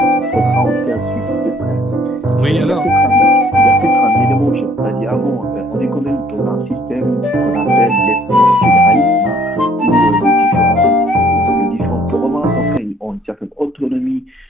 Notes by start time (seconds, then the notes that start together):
Already playing: G5
0.00 E3 B3 C4 D4
0.21 E5
0.33 G1 B2 F#5
0.53 G5
0.63 E3 B3 C4 D4 D5
0.86 E5
0.95 G1
1.27 E3 B3 C4 D4
1.59 G1 B2
1.92 E3 B3 C4 D4
2.24 G1 B2
2.54 E3 B3 C4 D4
2.76 F#5
2.87 G1 G5
3.08 G5
3.19 E3 B3 C4 D4
3.41 F#5
3.52 G1 G5
3.79 E3 B3 C4 F#5
3.83 D4 G5
4.14 G1 B2
4.47 E3 B3 C4 D4
4.78 C2 C3
5.11 C3 G3 A3 B3
5.42 D2
5.74 C3 G3 A3 B3
6.06 D2
6.38 C3 G3 A3 B3
6.70 D2
7.01 C3 G3 A3 B3
7.23 D5
7.33 D2 D3
7.55 A5
7.65 C3 G3 A3 B3 G5
7.88 A5
7.97 D2
8.28 C3 G3 A3 B3 B5
8.61 F2 G5
8.92 F3 A3 D#4 F5
9.24 C2 D#5
9.56 F3 A3 D#4 C6
9.79 A5
9.88 A#1 D3 A#5
10.11 A#5
10.20 A#3 D4 G4 G5
10.52 F1 F2 G5
10.75 F5
10.83 A#3 D4 G4
11.06 G5
11.15 F1
11.47 A#3 D4 G4
11.80 F1 F2
12.11 A#3 D4 G4
12.43 A#1 D3 E5